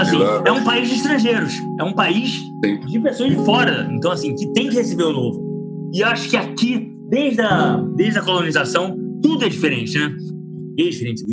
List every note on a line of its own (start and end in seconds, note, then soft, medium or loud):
0.00 3.27 D#3 medium
0.00 3.28 F#3 medium
0.00 3.29 A#3 medium
0.00 3.30 C#4 medium
0.00 3.32 F#4 medium
0.00 7.57 G#5 medium
3.29 7.02 D#3 medium
3.29 7.03 F#3 medium
3.33 7.04 A#3 medium
3.33 7.05 C#4 medium
3.38 7.07 G#4 medium
7.50 11.24 D#3 medium
7.50 11.25 F#3 medium
7.55 11.25 G#3 medium
7.55 11.25 B3 medium
7.60 11.25 F#4 medium